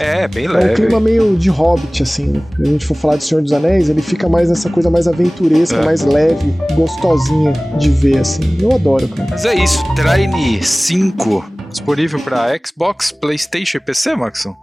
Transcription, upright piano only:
0.77 D#3 A3 D4 G4
5.99 F3 A#3 D4 G4
6.27 F3 A#3 D4 G4
6.60 D5
6.71 F5
6.88 A5
7.01 A#5
7.10 C6
7.20 A#5
7.29 A5
7.46 F5
7.53 D#5
7.58 E5
7.71 E3 A#3 D4 A4
8.11 D#3 A3 D4 G4
9.19 F5
9.31 D#5
9.48 G5
9.56 D#3 A3 D4 G4 C6
9.77 A5
9.90 A#5
10.03 E3 A#3 D4 A4 D5
10.18 G5
10.33 A#5

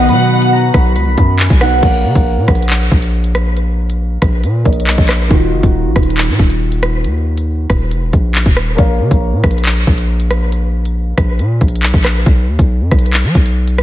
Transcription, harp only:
Already playing: F#5 G#5 A#5
0.09 B5
0.53 A#5
0.74 B5
0.96 B5
1.39 G#5
1.61 F#5

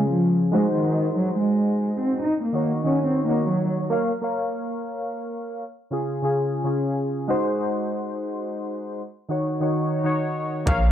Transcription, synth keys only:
Already playing: C#3 C#4 F4 G#4
0.52 G#3 D#4 F#4 C5
0.83 G#3 D#4 F#4 C5
2.52 D#3 D#4 F#4 C#5
2.84 D#3 D#4 F#4 C#5
3.27 D#3 D#4 F#4 C#5
3.90 A#3 A#4 C#5 F5
4.21 A#3 A#4 C#5 F5
5.91 C#3 C#4 F4 G#4
6.22 C#3 C#4 F4 G#4
6.64 C#3 C#4 F4 G#4
7.28 G#3 D#4 F#4 C5
7.59 G#3 D#4 F#4 C5
9.29 D#3 D#4 F#4 C#5
9.60 D#3 D#4 F#4 C#5
10.04 D#3 D#4 F#4 C#5
10.66 A#3 A#4 C#5 F5

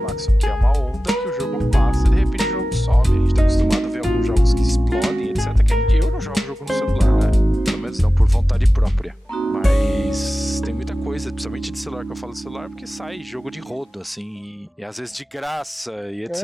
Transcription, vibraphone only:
1.38 G#3 B3 D#4 G#4
1.71 A#3 C4 D#4 F#4
3.03 A3 C4 D#4 F#4
4.02 A3 C4 D#4 F#4
4.35 G#3 C4 C#4 F5
6.66 G#3 C4 C#4 G#4
6.98 A#3 C4 D#4 F#4
9.29 A#3 C4 D#4 F#4
9.57 G#3
9.62 C#4
9.67 D#4
9.71 F4

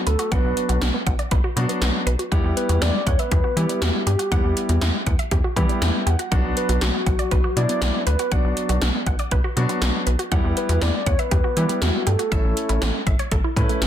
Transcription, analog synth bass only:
0.07 D2
0.32 B1
0.44 B1
0.69 B1
0.81 B1
1.07 B1
1.31 B1
1.56 B2
1.81 B1
2.06 B1
2.32 E2
2.44 E2
2.69 E2
2.82 E2
3.07 E2
3.32 E2
3.57 E3
3.82 E2
4.07 G2
4.32 E2
4.44 E2
4.69 E2
4.82 E2
5.07 E2
5.31 E2
5.57 E3
5.82 E2
6.06 E2
6.32 B1
6.44 B1
6.69 B1
6.81 B1
7.06 B1
7.32 B1
7.56 B2
7.82 B1
8.07 D2
8.32 B1
8.44 B1
8.69 B1
8.81 B1
9.06 B1
9.32 B1
9.57 B2
9.82 B1
10.07 B1
10.32 E2
10.44 E2
10.69 E2
10.82 E2
11.07 E2
11.32 E2
11.57 E3
11.82 E2
12.07 G2
12.32 A1
12.44 A1
12.69 A1
12.82 A1
13.07 A1
13.31 A1
13.56 A2
13.81 A1

